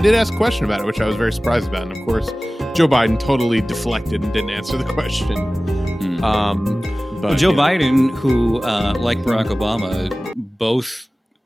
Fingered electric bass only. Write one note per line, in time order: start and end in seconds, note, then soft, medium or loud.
0.00 0.40 F2 loud
0.98 1.38 A#1 medium
1.44 1.57 D#2 medium
2.09 2.23 F1 medium
3.59 3.99 A#1 medium
4.06 4.19 D#2 medium
4.71 5.29 A#1 medium
5.36 5.95 F2 loud
6.20 6.60 F2 medium
6.66 6.79 A#2 medium
7.31 7.45 C2 medium
8.81 9.21 F2 medium
9.26 9.40 A#2 medium
9.92 10.06 G#2 loud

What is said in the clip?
did ask a question about it which i was very surprised about. And of course joe biden totally deflected and didn't answer the question. Hmm. um but well, Joe you know, Biden, who uh, like Barack Obama, both